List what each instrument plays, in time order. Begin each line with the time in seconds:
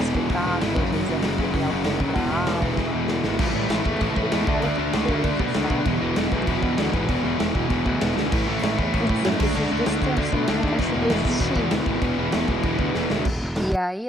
Already playing: distorted electric guitar B3
0.00 picked electric bass E1, distorted electric guitar E2 B2 E3
0.14 picked electric bass E1, distorted electric guitar E2 B2 E3, kick
0.30 picked electric bass E1, distorted electric guitar E2 B2 E3, kick, open hi-hat
0.46 picked electric bass E1, distorted electric guitar E2 B2 E3
0.61 picked electric bass G#1, distorted electric guitar E2 B2 E3, snare, open hi-hat
0.76 picked electric bass F#1, distorted electric guitar F#2 C#3 F#3, kick
0.92 picked electric bass F#1, distorted electric guitar F#2 C#3 F#3, open hi-hat
1.08 picked electric bass F#1, distorted electric guitar F#2 C#3 F#3
1.22 picked electric bass F#1, distorted electric guitar F#2 C#3 F#3, snare, open hi-hat
1.38 picked electric bass F#1, distorted electric guitar F#2 C#3 F#3, kick
1.54 picked electric bass F#1, distorted electric guitar F#2 C#3 F#3, kick, open hi-hat
1.70 picked electric bass F#1, distorted electric guitar F#2 C#3 F#3
1.84 picked electric bass F#1, distorted electric guitar F#2 C#3 F#3, snare, open hi-hat
2.00 picked electric bass A#1, distorted electric guitar F#2 C#3 F#3, kick
2.14 picked electric bass E1, distorted electric guitar E2 B2 E3, kick, open hi-hat
2.30 picked electric bass E1, distorted electric guitar E2 B2 E3
2.45 picked electric bass E1, distorted electric guitar E2 B2 E3, snare, open hi-hat
2.61 picked electric bass E1, distorted electric guitar E2 B2 E3, kick
2.77 picked electric bass E1, distorted electric guitar E2 B2 E3, kick, snare
2.93 picked electric bass E1, distorted electric guitar E2 B2 E3
3.08 picked electric bass E1, distorted electric guitar E2 B2 E3, snare
3.24 picked electric bass G#1, distorted electric guitar E2 B2 E3, snare
3.39 picked electric bass A1, distorted electric guitar A2 E3 A3, kick, crash
3.54 picked electric bass A1, distorted electric guitar A2 E3 A3
3.70 picked electric bass A1, distorted electric guitar A2 E3 A3, snare, crash
3.85 picked electric bass E2, distorted electric guitar A2 E3 A3, kick
4.00 picked electric bass A1, distorted electric guitar A2 E3 A3, kick, crash
4.16 picked electric bass A2, distorted electric guitar A2 E3 A3, kick
4.32 picked electric bass E2, distorted electric guitar A2 E3 A3, snare, crash
4.47 picked electric bass D2, distorted electric guitar D3 A3 D4, kick
4.62 picked electric bass D2, distorted electric guitar D3 A3 D4, crash
4.78 picked electric bass D2, distorted electric guitar D3 A3 D4
4.93 picked electric bass D2, distorted electric guitar D3 A3 D4, snare, crash
5.09 picked electric bass D2, distorted electric guitar D3 A3 D4, kick
5.24 picked electric bass D2, distorted electric guitar D3 A3 D4, kick, crash
5.39 picked electric bass B2, distorted electric guitar D3 A3 D4, kick
5.54 picked electric bass D2, distorted electric guitar D3 A3 D4, snare, crash
5.70 picked electric bass B2, distorted electric guitar D3 A3 D4, kick
5.86 picked electric bass E1, distorted electric guitar E2 B2 E3, kick, crash
6.01 picked electric bass E1, distorted electric guitar E2 B2 E3
6.16 picked electric bass E1, distorted electric guitar E2 B2 E3, snare, crash
6.32 picked electric bass B1, distorted electric guitar E2 B2 E3, kick
6.47 picked electric bass E1, distorted electric guitar E2 B2 E3, kick, crash
6.62 distorted electric guitar E2 B2 E3, picked electric bass E2, kick
6.78 picked electric bass D2, distorted electric guitar E2 B2 E3, snare, crash
6.93 picked electric bass G#1, distorted electric guitar E2 B2 E3, kick
7.09 picked electric bass E1, distorted electric guitar E2 B2 E3, kick, crash
7.24 picked electric bass E1, distorted electric guitar E2 B2 E3
7.39 picked electric bass E1, distorted electric guitar E2 B2 E3, snare, crash
7.54 picked electric bass E1, distorted electric guitar E2 B2 E3, kick
7.69 picked electric bass E1, distorted electric guitar E2 B2 E3, kick, crash
7.85 picked electric bass D2, distorted electric guitar E2 B2 E3, kick
8.00 picked electric bass E1, distorted electric guitar E2 B2 E3, snare, crash
8.16 picked electric bass D2, distorted electric guitar E2 B2 E3, snare
8.31 picked electric bass A1, distorted electric guitar A2 E3 A3, kick, crash
8.48 picked electric bass A1, distorted electric guitar A2 E3 A3
8.63 picked electric bass A1, distorted electric guitar A2 E3 A3, snare, crash
8.79 picked electric bass E2, distorted electric guitar A2 E3 A3, kick
8.93 picked electric bass A1, distorted electric guitar A2 E3 A3, kick, crash
9.09 picked electric bass A2, distorted electric guitar A2 E3 A3, kick
9.24 picked electric bass F#2, distorted electric guitar A2 E3 A3, snare, crash
9.40 picked electric bass D2, distorted electric guitar D3 A3 D4, kick, crash
9.55 picked electric bass D2, distorted electric guitar D3 A3 D4, crash
9.71 picked electric bass D2, distorted electric guitar D3 A3 D4
9.86 picked electric bass D2, distorted electric guitar D3 A3 D4, snare, crash
10.01 picked electric bass D2, distorted electric guitar D3 A3 D4, kick
10.16 picked electric bass D2, distorted electric guitar D3 A3 D4, kick, crash
10.32 picked electric bass B2, distorted electric guitar D3 A3 D4, kick
10.47 picked electric bass D2, distorted electric guitar D3 A3 D4, snare, crash
10.63 picked electric bass D#2, distorted electric guitar D3 A3 D4, kick
10.78 picked electric bass E1, distorted electric guitar E2 B2 E3, kick, crash
10.94 picked electric bass E1, distorted electric guitar E2 B2 E3
11.09 picked electric bass E1, distorted electric guitar E2 B2 E3, snare, crash
11.25 picked electric bass B1, distorted electric guitar E2 B2 E3, kick
11.40 picked electric bass E1, distorted electric guitar E2 B2 E3, kick, crash
11.56 picked electric bass E2, distorted electric guitar E2 B2 E3, kick
11.71 picked electric bass D2, distorted electric guitar E2 B2 E3, snare, crash
11.86 picked electric bass G#1, distorted electric guitar E2 B2 E3, kick
12.02 picked electric bass E1, distorted electric guitar E2 B2 E3, kick, crash
12.18 picked electric bass E1, distorted electric guitar E2 B2 E3
12.32 picked electric bass E1, distorted electric guitar E2 B2 E3, snare, crash
12.48 picked electric bass E1, distorted electric guitar E2 B2 E3, kick
12.63 picked electric bass E1, distorted electric guitar E2 B2 E3, kick, crash
12.79 picked electric bass D2, distorted electric guitar E2 B2 E3, kick
12.95 picked electric bass E1, distorted electric guitar E2 B2 E3, snare
13.10 picked electric bass D2, distorted electric guitar E2 B2 E3, snare
13.25 picked electric bass E1, kick, crash
13.42 picked electric bass E1
13.56 picked electric bass E1, snare, open hi-hat
13.72 picked electric bass E1, kick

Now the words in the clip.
espetáculo, às vezes é o material que eu vou para aula, Uhum. Mas eu acho que tem a ver com uma outra coisa, sabe? Com. Putz, eu preciso desse tempo, senão eu não consigo existir. Uhum. E aí